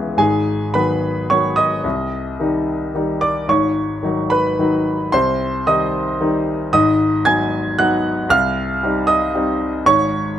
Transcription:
Already playing: C#2 G#3 B3 E4 C#5
0.00 E3
0.17 G#1 G#2 G#4 G#5
0.74 D#3 F#3 B3 B4 B5
1.30 D#3 F#3 B3 C#5 C#6
1.56 D#5 D#6
1.84 C2 C3
2.40 D#3 G3 D#4
2.94 D#3 G3 D#4
3.21 D5 D6
3.48 G#1 G#2 C#5 C#6
4.03 D#3 F#3 D#4
4.30 B4 B5
4.59 D#3 F#3 D#4
5.12 C2 C3 C5 C6
5.67 D#3 G3 D#4 D#5 D#6
6.21 D#3 G3 D#4
6.73 G#1 G#2 D#5 D#6
7.25 F#3 B3 D#4 G#5 G#6
7.79 F#3 B3 D#4 F#5 F#6
8.29 C2 C3 F5 F6
8.83 G3 C4 D#4
9.07 D#5 D#6
9.34 G3 C4 D#4
9.86 G#1 G#2 C#5 C#6

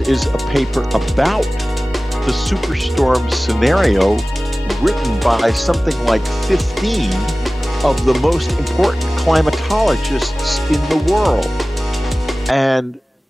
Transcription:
Already playing: C#4 D#4 G#4 A#4 D#5 G#5 A#5
0.05 C#2 C#5, closed hi-hat, shaker
0.14 closed hi-hat, shaker
0.19 G#1 B3 D#4 F#4 F#5, kick, closed hi-hat
0.23 F#4 A#4
0.39 closed hi-hat, shaker
0.56 G#4, snare, closed hi-hat
0.70 B3 D#4, closed hi-hat, shaker
0.75 F#4 G#4
0.91 A#4, closed hi-hat, shaker
1.00 snare
1.08 B4, kick, closed hi-hat, shaker
1.17 closed hi-hat
1.25 A#4, snare, closed hi-hat
1.35 closed hi-hat
1.42 closed hi-hat, shaker
1.52 shaker
1.57 B3 D#4, closed hi-hat
1.61 F#4 A#4
1.69 closed hi-hat
1.77 closed hi-hat, shaker
1.94 G#1, snare, closed hi-hat
2.08 B3 D#4 G#4, closed hi-hat, shaker
2.13 F#4 G#4
2.21 snare
2.29 F#4, closed hi-hat, shaker
2.38 closed hi-hat
2.46 G#4, kick, closed hi-hat, shaker
2.54 snare
2.63 A#1, snare, closed hi-hat
2.72 kick
2.80 D#2 A#4, closed hi-hat, shaker
2.89 closed hi-hat, shaker
2.94 C#2 B3 D#4 F4 D#5 F5 A#5, kick, closed hi-hat
2.99 F4 A#4
3.15 closed hi-hat, shaker
3.32 G#4, snare, closed hi-hat
3.46 B3 D#4, closed hi-hat, shaker
3.50 F4 G#4
3.66 A#4, closed hi-hat, shaker
3.76 snare
3.84 B4, kick, closed hi-hat, shaker
3.93 closed hi-hat
4.01 A#4, snare, closed hi-hat
4.10 closed hi-hat
4.19 F#1 G#5, closed hi-hat, shaker
4.27 shaker
4.33 C#4 D#4, closed hi-hat
4.37 G#4 A#4
4.45 closed hi-hat
4.53 closed hi-hat, shaker
4.70 F#1, snare, closed hi-hat
4.86 C#4 D#4 G#4 A#4, closed hi-hat, shaker
4.96 snare
5.05 A#1 F#4, closed hi-hat, shaker
5.13 closed hi-hat
5.21 C#4 D#4 G#4 A#4 C#5, kick, snare, closed hi-hat, shaker
5.30 snare, closed hi-hat
5.39 snare, closed hi-hat
5.47 C#4 D#4 G#4 C#5, kick, snare, closed hi-hat
5.56 A#1 C#5, closed hi-hat, shaker
5.65 closed hi-hat, shaker
5.71 G#1 B3 D#4 F#4 F#5 A#5, kick, closed hi-hat
5.75 F#4 A#4
5.91 closed hi-hat, ride, shaker
6.07 G#4, snare, closed hi-hat
6.22 B3 D#4, closed hi-hat, ride, shaker
6.27 F#4 G#4
6.42 A#4, closed hi-hat, shaker
6.51 snare
6.60 B4, kick, closed hi-hat, ride, shaker
6.68 closed hi-hat
6.77 A#4, snare, closed hi-hat
6.86 closed hi-hat
6.94 closed hi-hat, ride, shaker
7.03 shaker
7.09 B3 D#4, closed hi-hat
7.13 F#4 A#4
7.20 closed hi-hat
7.28 closed hi-hat, ride, shaker
7.45 G#1, snare, closed hi-hat
7.60 B3 D#4 G#4, closed hi-hat, ride, shaker
7.65 F#4 G#4
7.72 snare
7.80 F#4, closed hi-hat, shaker
7.90 closed hi-hat
7.98 G#4, kick, closed hi-hat, ride, shaker
8.07 snare
8.15 A#1, snare, closed hi-hat
8.24 kick
8.32 D#2 F#4, closed hi-hat, ride, shaker
8.41 closed hi-hat, shaker
8.46 C#2 B3 D#4 F4 D#5 F5, kick, closed hi-hat
8.51 F4 A#4
8.67 closed hi-hat, ride, shaker
8.83 G#4, snare, closed hi-hat
8.98 B3 D#4, closed hi-hat, ride, shaker
9.02 F4 G#4
9.18 A#4, closed hi-hat, shaker
9.28 snare
9.36 B4, kick, closed hi-hat, ride, shaker
9.45 closed hi-hat
9.53 A#4, snare, closed hi-hat
9.62 closed hi-hat
9.70 F#1 G#5, closed hi-hat, ride, shaker
9.79 shaker
9.84 C#4 D#4, closed hi-hat
9.89 G#4 A#4
9.96 closed hi-hat
10.05 closed hi-hat, ride, shaker
10.22 F#1, snare, closed hi-hat
10.36 C#4 D#4 A#4, closed hi-hat, ride, shaker
10.40 G#4 A#4
10.48 snare
10.56 A#1 F#4, closed hi-hat, shaker
10.66 closed hi-hat
10.74 D#5, kick, closed hi-hat, ride, shaker
10.82 snare
10.90 F#4, snare, closed hi-hat
11.00 kick
11.08 A#1 C#5, closed hi-hat, ride, shaker
11.16 closed hi-hat, shaker
11.22 G#1 B3 D#4 F#4 F#5, kick, closed hi-hat
11.26 F#4 A#4
11.42 closed hi-hat, ride, shaker
11.60 G#4, snare, closed hi-hat
11.74 B3 D#4, closed hi-hat, ride, shaker
11.78 F#4 G#4
11.93 A#4, closed hi-hat, shaker
12.03 snare
12.11 B4, kick, closed hi-hat, ride, shaker
12.20 closed hi-hat
12.28 A#4, snare, closed hi-hat
12.38 closed hi-hat
12.46 closed hi-hat, ride, shaker

